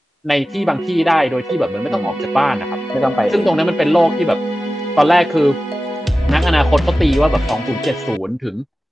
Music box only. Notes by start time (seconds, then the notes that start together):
0.79 F#4
1.49 B4
2.20 F#4
2.90 D#5
3.60 F#4
4.31 B4
5.01 F#4
5.72 D#5
6.42 G#4
7.13 C#5
7.83 G#4